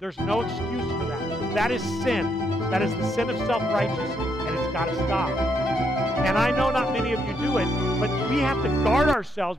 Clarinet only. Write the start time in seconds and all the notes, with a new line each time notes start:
0.19 E4
0.39 F#4
0.57 G4
1.00 A4
1.19 B4
1.41 G4
1.60 F#4
1.80 E4
2.60 A4
2.79 B4
2.99 C5
3.39 D5
3.60 E5
3.77 C5
3.97 B4
4.17 A4
4.56 C5
4.85 B4
4.96 C5
5.26 D5
5.36 E5
5.66 G5
5.75 F#5
5.96 E5
6.17 D5
6.78 C5
6.97 A4
7.38 D4
7.57 E4
7.80 F#4
8.09 G4
8.21 A4
8.42 G4
8.63 F#4